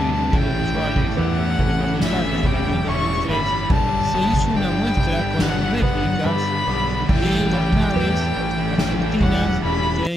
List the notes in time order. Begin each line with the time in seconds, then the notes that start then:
Already playing: D2 G2 D3 G3 B3 D4 A5 B5 D6
0.09 G3 B3 D4
0.30 A1 A2 E3 A3 C#4 E4 E5 A5, kick, crash
0.35 G5
0.73 E3 G3 A3 C#4 E4 C#5, crash
0.96 A3 C#4 E4, kick
1.16 E2 A2 E3 A3 C#4 E4 G4 B4 F#5, crash
1.38 A3 C#4 E4
1.58 A1 E3 A3 C#4 E4 A4, muted distorted electric guitar stroke, kick, crash
1.79 A3 C#4 E4, muted distorted electric guitar stroke
2.00 A1 E3 A3 C#4 E4 E5, snare, crash
2.22 A3 C#4 E4
2.43 E1 E3 G3 A3 C#4 E4 C#5 G5, kick, crash
2.64 A3 C#4 E4, muted distorted electric guitar stroke
2.85 E1 A2 E3 A3 C#4 E4 E5 C#6, crash
3.27 G1 E3 G3 A3 C#4 E4 E5 B5, crash
3.50 A3 C#4 E4
3.69 G1 G2 D3 G3 B3 D4 A5 B5, kick, crash
4.12 G1 D3 G3 B3 D4 C#5, crash
4.33 G3 B3 D4, kick
4.55 G1 G2 D3 G3 B3 D4 D5 G5, crash
4.76 G3 B3 D4
4.96 G1 D3 G3 B3 D4 D5, muted distorted electric guitar stroke, kick, crash
5.18 G3 B3 D4, muted distorted electric guitar stroke
5.39 G1 D3 G3 B3 D4 F#5, snare, crash
5.61 G3 B3 D4
5.82 D3 G3 B3 D4 B4 F#5, kick, crash
6.04 G3 B3 D4, muted distorted electric guitar stroke
6.25 G2 D3 G3 B3 D4 B4 B5, crash
6.67 B1 D3 G3 B3 D6, crash
6.71 D4
6.89 G3 B3 D4
7.08 A1 A2 E3 G4 A4 E5 G5 A5, kick, crash
7.12 A3 C#4 E4
7.52 E3 G3 A3 C#4 E4 C#5, crash
7.71 A3 C#4 E4, kick
7.93 E2 A2 E3 A3 C#4 G4 B4, crash
7.98 E4
8.17 A3 C#4 E4
8.35 A1 E3 A3 C#4 E4 A4, muted distorted electric guitar stroke, crash
8.57 A3 C#4 E4, muted distorted electric guitar stroke
8.77 A1 E3 A3 C#4 E4, snare, crash
9.00 A3 C#4 E4
9.21 E1 E3 G3 A3 C#4 E4 C#5 F#5, kick, crash
9.42 A3 C#4 E4, muted distorted electric guitar stroke
9.63 E1 A2 E3 A3 C#4 E4 E5 B5, crash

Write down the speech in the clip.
y Disminuidos Visuales de Mar del Plata, en el año 2003, se hizo una muestra con las réplicas de las naves argentinas que